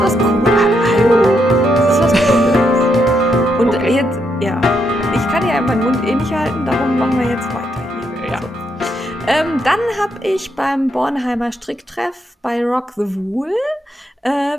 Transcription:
Already playing: F2 F3 G#3 A#3 D#4 F4 G4 G#4 C5 D#5 G5 C6
0.07 cajon slap
0.19 A#3 D#4 F4 G4 G#4, cajon slap, high agogo
0.34 cajon slap
0.45 G2 A3 A#3 C4 F4 G4 G#4 A4 C5 A5, cajon bass, high agogo
0.52 A#3
0.72 A#4, cajon slap, high agogo
0.85 cajon slap
0.98 cajon bass, cajon slap
1.11 high agogo
1.24 A#3 C4 F4 G4 A4 C5, cajon slap
1.38 cajon slap, high agogo
1.50 A#3 C4 F4 G4 A4, cajon bass
1.64 D5, cajon slap, high agogo
1.76 cajon slap
1.90 A#3 C4 F4 G4 A4, cajon slap, high agogo
2.02 D5, cajon bass, cajon slap
2.16 cajon slap
2.28 A#3 C4 F4 G4 A4, cajon slap, high agogo
2.42 cajon slap
2.54 A#3 C4 F4 G4 A4 C5 D5, cajon bass, high agogo
2.81 cajon slap, high agogo
2.94 cajon slap
3.07 cajon bass, cajon slap
3.20 high agogo
3.33 A#3 C4 F4 G4 A4, cajon bass, cajon slap
3.46 cajon slap, high agogo
4.63 F2 F3 G#3 A#3 D#4 F4 G4 G#4 D#5 G5, cajon bass, high agogo
4.77 cajon slap
4.89 cajon slap, high agogo
5.03 cajon slap
5.16 cajon bass, low woodblock
5.29 cajon slap, high agogo
5.42 cajon slap
5.55 cajon slap, high agogo
5.68 cajon bass
5.81 cajon slap, high agogo
5.94 cajon slap
6.07 cajon slap, high agogo
6.20 cajon bass, low woodblock
6.33 cajon slap
6.46 cajon slap, high agogo
6.60 cajon slap
6.71 A#3 F4 G4 G#4 C5, cajon bass, high agogo
6.86 cajon slap
6.98 cajon slap, high agogo
7.12 cajon slap
7.24 cajon bass, low woodblock
7.38 cajon slap, high agogo
7.50 cajon slap
7.64 cajon slap, high agogo
7.76 cajon bass
7.90 cajon slap, high agogo
8.02 cajon slap
8.16 cajon slap, high agogo
8.28 cajon bass, low woodblock
8.42 cajon slap
8.54 cajon slap, high agogo
8.68 cajon slap
8.80 G2 A#3 C4 F4 G4 A4 C5, cajon slap, high agogo
8.95 cajon slap
9.07 cajon slap, high agogo
9.20 cajon slap
9.33 cajon slap, low woodblock
9.46 cajon slap, high agogo
9.59 cajon slap
9.72 cajon slap, high agogo
9.85 cajon slap
9.98 cajon slap, high agogo
10.11 cajon slap
10.25 cajon slap, high agogo
10.37 cajon slap, low woodblock
10.51 cajon slap
10.63 cajon slap, high agogo
10.77 cajon slap
10.89 A#3 F4 G4 A4 D5, cajon slap, high agogo
11.03 cajon slap
11.15 cajon slap, high agogo
11.29 cajon slap
11.42 cajon slap, low woodblock
11.55 high agogo
11.67 cajon slap
11.81 cajon slap, high agogo
11.94 cajon slap
12.07 cajon slap, high agogo
12.19 cajon slap
12.33 cajon slap, high agogo
12.46 cajon slap, low woodblock
12.72 cajon slap, high agogo
12.86 cajon slap

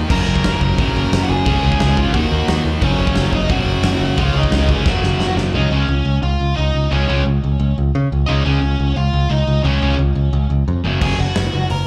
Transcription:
0.08 F#1 F#2 C#3 F#3 A#4 A#5, kick, crash
0.27 F#1
0.36 kick
0.44 F#1, snare, open hi-hat
0.61 F#1 A#4 A#5, kick
0.78 B1 F#2 C#3 F#3, kick, open hi-hat
0.96 F#1
1.13 F#1, snare, open hi-hat
1.23 F#5
1.29 F#1 G#4 G#5
1.45 C#2 C#3 G#3 C#4, kick, open hi-hat
1.63 C#2
1.72 kick
1.80 C#2, snare, open hi-hat
1.97 F4 F5, kick
2.13 D#2 D#3 A#3 D#4 F#4 F#5, kick, open hi-hat
2.31 D#2
2.48 D#2, snare, open hi-hat
2.65 D#2
2.80 F#1 F#2 C#3 F#3 C#4 C#5, kick, open hi-hat
2.99 F#1
3.07 kick
3.15 F#1, snare, open hi-hat
3.32 F#1 D#4 D#5, kick
3.49 B1 F#2 C#3 F#3 F#4 F#5, kick, open hi-hat
3.66 F#1
3.83 F#1 F#4 F#5, snare, open hi-hat
3.99 F#1
4.05 F#4 F#5
4.17 C#2 C#3 G#3 C#4 F4 F5, kick, open hi-hat
4.33 C#2 D#4
4.37 D#5
4.43 kick
4.50 C#2, snare, open hi-hat
4.54 D#4 D#5
4.69 C#4 C#5, kick
4.86 F#1 F#2 C#3 F#3 F#4 F#5, kick, snare
5.02 F#1, snare
5.19 F#1, snare
5.36 F#1, snare
5.53 C#2 C#3 G#3 C#4 D#4 D#5
5.71 C#2 C#3 G#3 C#4 C#5
5.88 C#2
6.05 C#2
6.22 C#2 F4 F5
6.40 C#2
6.56 C#2 D#4 D#5
6.74 C#2
6.91 C#2 C#3 G#3 C#4 C#5
7.07 C#2 C#3 G#3 C#4
7.26 C#2
7.44 C#2
7.60 C#2
7.78 C#2
7.95 C#3
8.12 C#2
8.26 C#2 C#3 G#3 C#4 D#4 D#5
8.43 C#2 C#3 G#3 C#4 C#5
8.62 C#2
8.80 C#2
8.96 C#2 F4 F5
9.13 C#2
9.30 C#2 D#4 D#5
9.47 C#2
9.63 C#2 C#3 G#3 C#4 C#5
9.82 C#2 C#3 G#3 C#4
9.99 C#2
10.15 C#2
10.33 C#2
10.50 C#2
10.68 F2
10.84 F#1 F#2 C#3 F#3
11.00 F#1 F#2 C#3 F#3 G#4 G#5, kick, crash
11.19 F#1 F#4 F#5
11.35 F#1, snare, open hi-hat
11.53 F#1
11.70 F#1 A#4 A#5, open hi-hat

